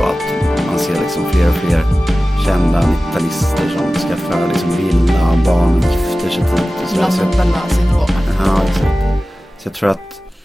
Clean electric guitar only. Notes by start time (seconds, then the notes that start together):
Already playing: A4
0.20 A4
0.95 G4
3.59 D4
4.34 F4
5.09 G4
5.83 F4
8.84 G4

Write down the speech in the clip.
Att man ser liksom fler och fler kända 90-talister som skaffar liksom villa, barn och gifter sig tidigt och. Så Blondinbella-syndromet. Ja, exakt. Så jag tror att